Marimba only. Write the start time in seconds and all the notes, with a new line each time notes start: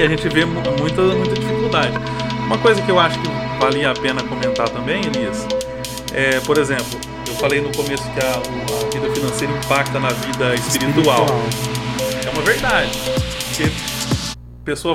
0.65 C5
1.12 A4
1.25 A4
1.49 A4
1.60 A4
3.61 A4
3.72 A4
4.43 C5
5.14 C5
5.50 C5
7.39 A4
7.50 A4
8.21 C5
8.68 A4
8.81 A4
9.05 A4
9.15 A4
11.17 A4
11.28 A4
11.99 C5
12.70 C5
13.06 C5